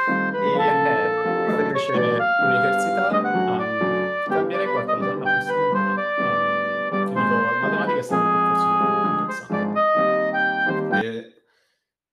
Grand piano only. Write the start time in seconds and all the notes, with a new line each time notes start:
0.07 C2 C3 D#3 A3 C4 F4
0.38 G1
0.43 G#1
0.48 A1 D3
0.53 A#1 A#2 F3 A#3 F4
1.24 F1 F2 D3 F3 A#3 F4
1.47 A1 A2 D3 F#3 A3 F#4
1.94 A1 A2 D3 F#3 A3 F#4
2.39 G1 G2 D3 G3 B3 G4
3.11 D2 D3 G3 B3 G4
3.34 F#2 D3 F#3 A3 F#4
3.81 F#2 D3 F#3 A3 F#4
4.26 G1 G2 D3 G3 B3
4.31 G4
4.98 D2 D3 G3 B3 G4
5.71 G1 G2 D3 G3 B3 G4
6.19 D2 D3 G3 B3 G4
6.91 G1 G2 D3 G3 B3 G4
7.15 G#1 G#2 D#3 G#3 C4 G#4
7.62 D#1 D#2 D#3 G#3 C4 G#4
8.09 F2 F3 G#3 C4 G#4
8.80 C2 C3 F3 G#3 C4 G#4
9.03 D2 D3 F3 G#3 D4 G#4
9.49 G#1 G#2 F3 G#3 D4 G#4
9.94 D#2 D#3 G3 C4
9.99 G4
10.66 D#2 D#3 G3 C4 G4
10.90 G1 G2 D3 G3 B3 F4